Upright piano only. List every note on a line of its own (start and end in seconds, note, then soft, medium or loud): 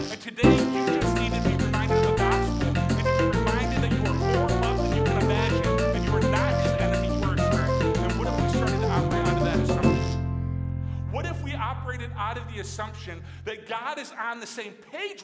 0.44 0.53 C4 loud
0.44 0.53 E4 loud
0.44 0.53 G4 medium
0.59 0.82 C3 medium
0.59 0.82 C4 medium
0.88 1.00 E3 medium
0.88 1.00 E4 medium
1.02 1.26 A3 medium
1.02 1.26 A4 medium
1.31 1.55 F3 medium
1.31 1.55 F4 medium
1.60 1.83 C4 medium
1.60 1.83 C5 medium
1.89 2.12 F3 medium
1.89 2.12 F4 medium
2.19 2.42 F3 medium
2.19 2.42 F4 medium
2.47 2.70 D4 medium
2.47 2.70 D5 medium
2.76 2.87 F3 medium
2.76 2.87 F4 medium
2.90 3.13 C3 medium
2.90 3.14 C4 medium
3.19 3.30 E3 medium
3.19 3.31 E4 medium
3.34 3.57 A3 medium
3.34 3.57 A4 medium
3.62 3.86 F3 medium
3.62 3.86 F4 medium
3.91 4.15 C4 medium
3.91 4.15 C5 medium
4.20 4.44 F3 medium
4.20 4.44 F4 medium
4.49 4.73 F3 medium
4.49 4.73 F4 medium
4.78 5.01 D4 medium
4.78 5.01 D5 medium
5.06 5.18 F3 medium
5.06 5.18 F4 medium
5.21 5.45 C3 medium
5.21 5.45 C4 medium
5.50 5.62 E3 medium
5.50 5.62 E4 medium
5.64 5.88 A3 medium
5.64 5.88 A4 medium
5.94 6.17 F3 medium
5.94 6.17 F4 medium
6.22 6.46 C4 medium
6.22 6.46 C5 medium
6.51 6.74 F3 medium
6.51 6.75 F4 medium
6.80 7.03 F3 medium
6.80 7.04 F4 medium
7.09 7.32 D4 medium
7.09 7.33 D5 medium
7.38 7.50 F3 medium
7.38 7.50 F4 medium
7.52 7.76 C3 medium
7.52 7.76 C4 medium
7.82 7.93 E3 medium
7.82 7.93 E4 medium
7.95 8.19 A3 medium
7.95 8.19 A4 medium
8.24 8.48 F3 medium
8.24 8.48 F4 medium
8.54 8.77 C4 medium
8.54 8.77 C5 medium
8.83 9.06 F3 medium
8.83 9.06 F4 medium
9.12 9.35 F3 medium
9.12 9.35 F4 medium
9.41 9.64 D4 medium
9.41 9.64 D5 medium
9.69 9.81 F3 medium
9.69 9.81 F4 medium
9.83 13.47 F3 medium
9.83 13.47 C4 medium
9.83 13.47 E4 medium
9.83 13.47 F4 medium
9.83 13.47 A4 medium
9.83 13.48 C5 medium